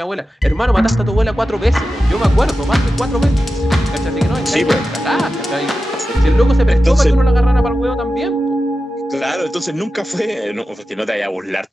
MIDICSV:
0, 0, Header, 1, 6, 480
1, 0, Start_track
1, 0, Key_signature, -5, "minor"
1, 0, Tempo, 491803
1, 271, Time_signature, 4, 2, 24, 8
1, 11303, End_track
2, 0, Start_track
2, 0, Title_t, "Ambient pad"
2, 0, Program_c, 0, 92
2, 271, Note_on_c, 0, 61, 74
2, 582, Note_on_c, 0, 80, 72
2, 906, Note_on_c, 0, 70, 77
2, 5780, Note_off_c, 0, 61, 0
2, 5791, Note_off_c, 0, 70, 0
2, 5791, Note_off_c, 0, 80, 0
2, 5792, Note_on_c, 0, 61, 79
2, 5872, Note_on_c, 0, 70, 78
2, 6188, Note_on_c, 0, 80, 82
2, 9021, Note_off_c, 0, 61, 0
2, 9101, Note_off_c, 0, 70, 0
2, 9417, Note_off_c, 0, 80, 0
2, 11303, End_track
3, 0, Start_track
3, 0, Title_t, "Synth texture"
3, 0, Program_c, 1, 99
3, 2190, Note_on_c, 1, 68, 83
3, 6042, Note_off_c, 1, 68, 0
3, 11303, End_track
4, 0, Start_track
4, 0, Title_t, "Analog synth bass"
4, 0, Program_c, 2, 38
4, 406, Note_on_c, 2, 34, 94
4, 490, Note_off_c, 2, 34, 0
4, 646, Note_on_c, 2, 34, 76
4, 730, Note_off_c, 2, 34, 0
4, 886, Note_on_c, 2, 46, 83
4, 1074, Note_off_c, 2, 46, 0
4, 1126, Note_on_c, 2, 34, 100
4, 1210, Note_off_c, 2, 34, 0
4, 1606, Note_on_c, 2, 37, 106
4, 1690, Note_off_c, 2, 37, 0
4, 1950, Note_on_c, 2, 34, 107
4, 2060, Note_off_c, 2, 34, 0
4, 2326, Note_on_c, 2, 34, 99
4, 2410, Note_off_c, 2, 34, 0
4, 2567, Note_on_c, 2, 34, 76
4, 2651, Note_off_c, 2, 34, 0
4, 2807, Note_on_c, 2, 46, 90
4, 2994, Note_off_c, 2, 46, 0
4, 3047, Note_on_c, 2, 34, 103
4, 3131, Note_off_c, 2, 34, 0
4, 3527, Note_on_c, 2, 37, 104
4, 3611, Note_off_c, 2, 37, 0
4, 3871, Note_on_c, 2, 34, 107
4, 3981, Note_off_c, 2, 34, 0
4, 4247, Note_on_c, 2, 34, 100
4, 4331, Note_off_c, 2, 34, 0
4, 4487, Note_on_c, 2, 34, 82
4, 4571, Note_off_c, 2, 34, 0
4, 4727, Note_on_c, 2, 46, 86
4, 4914, Note_off_c, 2, 46, 0
4, 4968, Note_on_c, 2, 34, 102
4, 5051, Note_off_c, 2, 34, 0
4, 5312, Note_on_c, 2, 34, 100
4, 5421, Note_off_c, 2, 34, 0
4, 5688, Note_on_c, 2, 34, 99
4, 5771, Note_off_c, 2, 34, 0
4, 5791, Note_on_c, 2, 34, 96
4, 7432, Note_off_c, 2, 34, 0
4, 11303, End_track
5, 0, Start_track
5, 0, Title_t, "Riser"
5, 0, Program_c, 3, 103
5, 271, Note_on_c, 3, 60, 69
5, 2190, Note_off_c, 3, 60, 0
5, 2190, Note_on_c, 3, 60, 78
5, 6031, Note_off_c, 3, 60, 0
5, 11303, End_track
6, 0, Start_track
6, 0, Title_t, "Drums"
6, 407, Note_on_c, 9, 75, 55
6, 504, Note_off_c, 9, 75, 0
6, 751, Note_on_c, 9, 39, 84
6, 751, Note_on_c, 9, 63, 68
6, 848, Note_off_c, 9, 39, 0
6, 848, Note_off_c, 9, 63, 0
6, 1711, Note_on_c, 9, 39, 91
6, 1711, Note_on_c, 9, 75, 68
6, 1808, Note_off_c, 9, 39, 0
6, 1808, Note_off_c, 9, 75, 0
6, 2190, Note_on_c, 9, 51, 72
6, 2191, Note_on_c, 9, 36, 118
6, 2191, Note_on_c, 9, 42, 62
6, 2287, Note_off_c, 9, 51, 0
6, 2288, Note_off_c, 9, 36, 0
6, 2289, Note_off_c, 9, 42, 0
6, 2327, Note_on_c, 9, 42, 43
6, 2339, Note_on_c, 9, 38, 50
6, 2425, Note_off_c, 9, 42, 0
6, 2431, Note_on_c, 9, 42, 82
6, 2436, Note_off_c, 9, 38, 0
6, 2436, Note_on_c, 9, 51, 58
6, 2529, Note_off_c, 9, 42, 0
6, 2534, Note_off_c, 9, 51, 0
6, 2567, Note_on_c, 9, 42, 29
6, 2570, Note_on_c, 9, 38, 38
6, 2665, Note_off_c, 9, 42, 0
6, 2667, Note_off_c, 9, 38, 0
6, 2671, Note_on_c, 9, 36, 118
6, 2671, Note_on_c, 9, 38, 102
6, 2671, Note_on_c, 9, 39, 89
6, 2671, Note_on_c, 9, 42, 59
6, 2672, Note_on_c, 9, 51, 88
6, 2768, Note_off_c, 9, 36, 0
6, 2769, Note_off_c, 9, 38, 0
6, 2769, Note_off_c, 9, 39, 0
6, 2769, Note_off_c, 9, 42, 0
6, 2770, Note_off_c, 9, 51, 0
6, 2807, Note_on_c, 9, 42, 43
6, 2904, Note_on_c, 9, 51, 54
6, 2905, Note_off_c, 9, 42, 0
6, 2911, Note_on_c, 9, 42, 92
6, 3002, Note_off_c, 9, 51, 0
6, 3009, Note_off_c, 9, 42, 0
6, 3053, Note_on_c, 9, 38, 39
6, 3144, Note_on_c, 9, 51, 85
6, 3151, Note_off_c, 9, 38, 0
6, 3151, Note_on_c, 9, 36, 115
6, 3151, Note_on_c, 9, 42, 64
6, 3242, Note_off_c, 9, 51, 0
6, 3248, Note_off_c, 9, 36, 0
6, 3249, Note_off_c, 9, 42, 0
6, 3283, Note_on_c, 9, 38, 50
6, 3287, Note_on_c, 9, 42, 41
6, 3381, Note_off_c, 9, 38, 0
6, 3385, Note_off_c, 9, 42, 0
6, 3391, Note_on_c, 9, 42, 87
6, 3391, Note_on_c, 9, 51, 61
6, 3489, Note_off_c, 9, 42, 0
6, 3489, Note_off_c, 9, 51, 0
6, 3631, Note_on_c, 9, 36, 116
6, 3631, Note_on_c, 9, 39, 91
6, 3631, Note_on_c, 9, 42, 65
6, 3632, Note_on_c, 9, 51, 85
6, 3633, Note_on_c, 9, 38, 118
6, 3728, Note_off_c, 9, 36, 0
6, 3729, Note_off_c, 9, 39, 0
6, 3729, Note_off_c, 9, 42, 0
6, 3729, Note_off_c, 9, 51, 0
6, 3730, Note_off_c, 9, 38, 0
6, 3763, Note_on_c, 9, 38, 58
6, 3768, Note_on_c, 9, 42, 45
6, 3861, Note_off_c, 9, 38, 0
6, 3865, Note_off_c, 9, 42, 0
6, 3870, Note_on_c, 9, 51, 62
6, 3871, Note_on_c, 9, 42, 86
6, 3968, Note_off_c, 9, 51, 0
6, 3969, Note_off_c, 9, 42, 0
6, 4111, Note_on_c, 9, 36, 126
6, 4111, Note_on_c, 9, 42, 65
6, 4111, Note_on_c, 9, 51, 86
6, 4208, Note_off_c, 9, 51, 0
6, 4209, Note_off_c, 9, 36, 0
6, 4209, Note_off_c, 9, 42, 0
6, 4248, Note_on_c, 9, 42, 41
6, 4251, Note_on_c, 9, 38, 50
6, 4345, Note_off_c, 9, 42, 0
6, 4348, Note_off_c, 9, 38, 0
6, 4352, Note_on_c, 9, 42, 89
6, 4353, Note_on_c, 9, 51, 64
6, 4449, Note_off_c, 9, 42, 0
6, 4451, Note_off_c, 9, 51, 0
6, 4488, Note_on_c, 9, 42, 31
6, 4584, Note_on_c, 9, 38, 114
6, 4585, Note_off_c, 9, 42, 0
6, 4591, Note_on_c, 9, 36, 124
6, 4592, Note_on_c, 9, 39, 93
6, 4592, Note_on_c, 9, 42, 60
6, 4592, Note_on_c, 9, 51, 93
6, 4681, Note_off_c, 9, 38, 0
6, 4689, Note_off_c, 9, 36, 0
6, 4689, Note_off_c, 9, 39, 0
6, 4689, Note_off_c, 9, 42, 0
6, 4689, Note_off_c, 9, 51, 0
6, 4727, Note_on_c, 9, 38, 57
6, 4728, Note_on_c, 9, 42, 42
6, 4825, Note_off_c, 9, 38, 0
6, 4826, Note_off_c, 9, 42, 0
6, 4831, Note_on_c, 9, 42, 95
6, 4836, Note_on_c, 9, 51, 69
6, 4929, Note_off_c, 9, 42, 0
6, 4933, Note_off_c, 9, 51, 0
6, 5070, Note_on_c, 9, 51, 92
6, 5071, Note_on_c, 9, 36, 120
6, 5071, Note_on_c, 9, 42, 64
6, 5167, Note_off_c, 9, 51, 0
6, 5169, Note_off_c, 9, 36, 0
6, 5169, Note_off_c, 9, 42, 0
6, 5208, Note_on_c, 9, 42, 43
6, 5305, Note_off_c, 9, 42, 0
6, 5311, Note_on_c, 9, 42, 93
6, 5314, Note_on_c, 9, 51, 71
6, 5409, Note_off_c, 9, 42, 0
6, 5412, Note_off_c, 9, 51, 0
6, 5546, Note_on_c, 9, 51, 87
6, 5549, Note_on_c, 9, 38, 116
6, 5551, Note_on_c, 9, 36, 125
6, 5551, Note_on_c, 9, 39, 97
6, 5551, Note_on_c, 9, 42, 67
6, 5643, Note_off_c, 9, 51, 0
6, 5646, Note_off_c, 9, 38, 0
6, 5649, Note_off_c, 9, 36, 0
6, 5649, Note_off_c, 9, 39, 0
6, 5649, Note_off_c, 9, 42, 0
6, 5678, Note_on_c, 9, 38, 44
6, 5688, Note_on_c, 9, 42, 46
6, 5776, Note_off_c, 9, 38, 0
6, 5785, Note_off_c, 9, 42, 0
6, 5791, Note_on_c, 9, 36, 114
6, 5889, Note_off_c, 9, 36, 0
6, 11303, End_track
0, 0, End_of_file